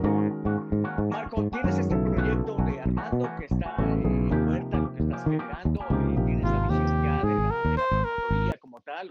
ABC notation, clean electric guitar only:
X:1
M:4/4
L:1/16
Q:"Swing 16ths" 1/4=112
K:Ebdor
V:1 name="Clean electric guitar"
[E,B,DG] z2 [B,DG] z2 [E,B,DG] z [E,B,DG] z2 [B,DG] [E,B,DG] z3 | [=E,=A,^C^F] z2 [A,CF] z2 [E,A,CF] z [E,A,CF] z2 [A,CF] [E,A,CF] z3 | [F,B,D=G] z2 [B,DG] z2 [F,B,DG] z [F,B,DG] z2 [B,DG] [F,B,DG] z3 | [K:Ab] z16 |]